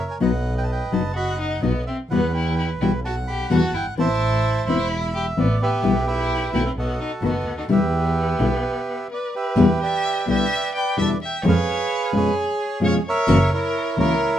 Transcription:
Already playing: bandoneon A#4 C#5
0.11 bandoneon G#5
0.20 double bass B1, nylon-string guitar B2 F#3 B3 D#4 F#4, bandoneon B4 D#5 F#5
0.58 bandoneon G5
0.64 bandoneon A5
0.72 bandoneon G5
0.91 double bass F#1, nylon-string guitar B2 F#3 B3 D#4 F#4, bandoneon A5
1.14 violin F#4, bandoneon D#5 F#5 B5
1.39 violin D#4, bandoneon F#5
1.62 double bass B1, nylon-string guitar B2 F#3 B3 D#4 F#4, violin B3, bandoneon D#5
1.87 violin C4, bandoneon E5
2.10 double bass E2, nylon-string guitar B2 E3 G3 B3 F#4, violin B3, bandoneon B4 F#5
2.34 violin E4, bandoneon G5
2.56 violin E4, bandoneon G5
2.81 double bass B1, nylon-string guitar B2 E3 G3 B3 F#4, violin E4, bandoneon G5
3.05 violin F#4, bandoneon F#5 A5
3.28 violin G4, bandoneon B5
3.50 double bass E2, nylon-string guitar B2 E3 G3 B3 F#4, violin F#4, bandoneon A5
3.74 double bass G1, violin E4, bandoneon G5
3.97 double bass A1, nylon-string guitar E3 B3 C4 E4, violin E4, bandoneon C5 E5 A5
4.67 double bass E1, nylon-string guitar E3 B3 C4 E4, violin E4, bandoneon E5 B5
5.15 violin G4, bandoneon B5
5.37 double bass A1, nylon-string guitar E3 B3 C4 E4, violin B3, bandoneon D5
5.62 violin B3, bandoneon G4 B4 E5
5.83 double bass B1, nylon-string guitar B2 E3 G3 B3 E4
6.08 violin E4, bandoneon B4 E5 G5
6.53 double bass B1, nylon-string guitar B2 D#3 A3 B3 F#4, violin E4, bandoneon G5
6.65 violin C4, bandoneon E5
6.77 double bass B1, violin B3, bandoneon F#4 A4 D#5
7.00 violin D#4, bandoneon F#5
7.22 double bass F#1, nylon-string guitar B2 D#3 A3 B3 F#4, violin B3, bandoneon F#4 A4 D#5
7.46 double bass D2
7.58 violin D#4, bandoneon F#5
7.68 double bass E2, nylon-string guitar B2 D3 G3 B3 E4, violin B3, bandoneon G4 B4 E5
8.39 double bass B1, nylon-string guitar B2 D3 G3 B3 E4
9.12 violin B4, bandoneon D5
9.36 bandoneon G4 B4 E5, violin B4
9.56 double bass E2, nylon-string guitar B2 D3 G3 B3 E4
9.83 bandoneon B4 D5 G5, violin E5
10.26 double bass B1, nylon-string guitar B2 D3 G3 B3 E4, violin E5
10.30 bandoneon B4 D5 G5
10.75 violin G5, bandoneon B5
10.97 double bass E2, nylon-string guitar B2 D3 G3 B3 E4, violin E5
11.02 bandoneon A5
11.23 violin E5, bandoneon G5
11.43 double bass F2, nylon-string guitar B2 F3 G#3 C#4 F4, violin C#5
11.48 bandoneon G#4 B4 F5
12.12 double bass F2, nylon-string guitar B2 F3 G#3 C#4 F4, violin G#4
12.17 bandoneon G#4 C#5
12.80 double bass F2, nylon-string guitar B2 F3 G#3 C#4 F4
12.84 violin C#5, bandoneon F5
13.06 bandoneon A#4 C#5 E5, violin C#5
13.27 double bass F#1, nylon-string guitar C#3 E3 A#3 C#4 F#4
13.52 bandoneon E4 A#4 C#5, violin A#4
13.97 double bass C#2, nylon-string guitar C#3 E3 A#3 C#4 F#4, bandoneon E4 A#4 C#5, violin A#4

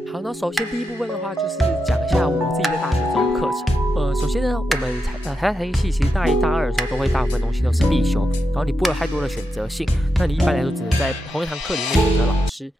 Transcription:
Already playing: fm electric piano E3 C#4 F#4 G#4
0.57 finger snap
1.09 fm electric piano C#5
1.37 fm electric piano D#5
1.60 fm electric piano E5, kick
1.88 kick
2.11 fm electric piano E3 C#4 F#4 F#5, kick
2.15 fm electric piano B4
2.41 fm electric piano A5
2.65 fm electric piano G#5, finger snap
2.92 kick
3.14 fm electric piano A3 F#4 B5
3.19 fm electric piano B3 G#4
3.67 808-style bass D#1, kick, closed hi-hat
4.19 closed hi-hat
4.71 finger snap, closed hi-hat
5.23 808-style bass F#1, closed hi-hat
5.51 808-style bass D#1
5.74 808-style bass D#1, kick, closed hi-hat
6.02 kick
6.24 fm electric piano B3 F#4, closed hi-hat
6.28 fm electric piano G#4
6.77 finger snap, closed hi-hat
7.06 808-style bass D#1, kick
7.30 closed hi-hat
7.58 808-style bass D#2
7.80 808-style bass F1, fm electric piano F3 C#4 D#4, kick, closed hi-hat
7.84 fm electric piano B4
8.33 closed hi-hat
8.85 finger snap, closed hi-hat
9.36 closed hi-hat
9.88 808-style bass F1, kick, closed hi-hat, reverse cymbal
10.16 kick
10.38 fm electric piano F3 C#4 D#4, kick, closed hi-hat
10.42 fm electric piano F4
10.91 kick, crash
11.93 808-style bass F#1, fm electric piano F#3 E4 G#4 A4, kick, crash, impact

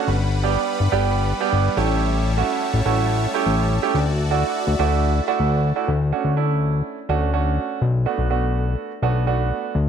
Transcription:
Already playing: supersaw synth F#5
0.08 analog synth bass G1, supersaw synth G3 B4 B5
0.43 grand piano G3 B3 D4 G4
0.80 analog synth bass G1
0.92 analog synth bass G1, grand piano G3 B3 D4 G4
1.40 grand piano G3 B3 D4 G4
1.53 analog synth bass G1
1.77 analog synth bass A1, grand piano A3 C#4 E4 G4, supersaw synth C#5 E5 A5
2.37 grand piano A3 C#4 E4 F#4
2.74 analog synth bass A1
2.85 analog synth bass A1, grand piano A3 C#4 E4 F#4
3.34 grand piano A3 C#4 E4 G4
3.46 analog synth bass A1
3.82 grand piano A3 C#4 E4 G4
3.94 analog synth bass D2, supersaw synth F#4 D5 E5
4.31 grand piano A3 D4 E4 F#4
4.67 analog synth bass D2
4.79 analog synth bass D2, grand piano A3 D4 E4 F#4
5.27 grand piano A3 D4 E4 F#4
5.40 analog synth bass D2
5.76 grand piano A3 D4 E4 F#4
5.88 analog synth bass D2
6.12 grand piano A3 C#4 D4 F#4
6.24 analog synth bass D2
6.36 grand piano A3 C#4 D4 E4
7.09 analog synth bass D2, grand piano A3 C#4 D4 F#4
7.33 grand piano A3 C#4 D4 F#4
7.82 analog synth bass B1
8.06 grand piano A3 B3 D4 F#4
8.18 analog synth bass B1
8.30 grand piano A3 B3 D4 F#4
9.02 analog synth bass B1, grand piano A3 B3 D4 F#4
9.27 grand piano A3 B3 D4 F#4
9.75 analog synth bass D2

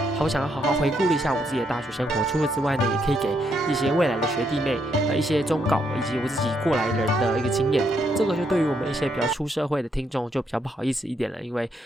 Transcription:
Already playing: tanpura D2 A2 D3, sitar E4
0.22 tanpura A2
0.27 sitar D5, tabla ge
0.63 sitar D4, tabla na
0.83 tanpura D3
0.92 sitar B4
0.99 sitar A4
1.35 sitar D5, tabla tin
1.46 tanpura D3
1.72 sitar D5
2.07 tanpura D2, sitar A4, tabla tin
2.43 tabla na
2.70 tanpura A2
2.79 sitar G4, tabla na, tabla ge
3.15 sitar D5
3.32 tanpura D3
3.51 sitar F4, tabla te
3.68 tabla te
3.86 sitar D5, tabla ke
3.93 tanpura D3
4.04 tabla te
4.22 sitar F4, tabla na
4.34 sitar E4
4.54 tanpura D2, sitar D5
4.93 sitar D4, tabla tin, tabla ge
5.14 tanpura A2
5.47 sitar C#4
5.59 sitar C4
5.66 sitar D5, tabla tin, tabla ge
5.76 tanpura D3
6.02 sitar D5, tabla na
6.37 tanpura D3, sitar D5, tabla na, tabla ge
6.73 sitar F4, tabla te
6.91 tabla ge
6.99 tanpura D2
7.08 sitar F#4, tabla na, tabla ge
7.23 sitar G4
7.44 sitar D5, tabla ge
7.61 tanpura A2
7.79 sitar E4, tabla te
7.91 sitar E4
7.97 sitar D4, tabla te
8.16 tabla ke
8.22 tanpura D3
8.34 tabla te
8.51 sitar D5, tabla tin
8.83 tanpura D3, sitar D5
9.21 sitar A4, tabla tin

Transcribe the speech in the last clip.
好，想要好好回顾了一下我自己的大学生活。除此之外呢，也可以给一些未来的学弟妹呃一些忠告，以及我自己过来人的一个经验。这个就对于我们一些比较出社会的听众就比较不好意思一点了，因为